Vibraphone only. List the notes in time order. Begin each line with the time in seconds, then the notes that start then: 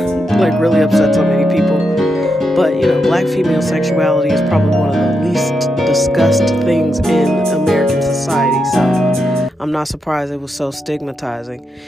0.28 F5
0.52 D#5
0.93 C#5
1.80 A#4
2.02 A#4
2.15 C#5
2.23 C5
3.68 A#4
3.89 C#5
4.30 D#5
4.73 F5
5.35 D#5
5.78 C#5
6.20 C#5
6.43 D#5
7.06 F5
7.27 D#5
7.70 C#5
8.32 A#5
8.54 G#5
8.75 F#5
8.97 D#5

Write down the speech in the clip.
like really upset so many people. But you know, black female sexuality is probably one of the least discussed things in American society. So I'm not surprised it was so stigmatizing.